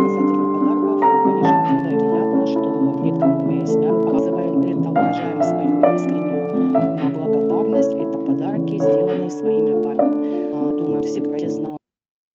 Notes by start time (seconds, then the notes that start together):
Already playing: D3 G3 D4 G4 C6
0.19 D4
0.39 G4
0.61 D4
0.82 G4
1.02 D3 A#5
1.25 G3
1.41 A1 A5
1.69 C#3
1.91 A3
2.12 E4
2.33 C#4
2.56 E4
2.80 C#3
3.02 E2
3.22 C#3 E5
3.46 E2
3.68 A3
3.90 E4
4.11 C#4
4.33 E4
4.54 C#3
4.76 E2
4.96 A#1 F5
5.21 D3
5.40 F3 E5
5.64 D4
5.83 F3 D5
6.06 D4
6.31 D3
6.53 F2
6.74 A1 E5
7.01 C#3
7.24 A3
7.50 E4
7.73 C#4 C#5
7.99 E4
8.27 C#3
8.54 E2
8.80 D2 C#5
9.13 D3
9.43 A3
9.72 F4
9.99 D4 D5
10.31 F4
10.60 D3
10.88 A2
11.17 D3
11.43 A2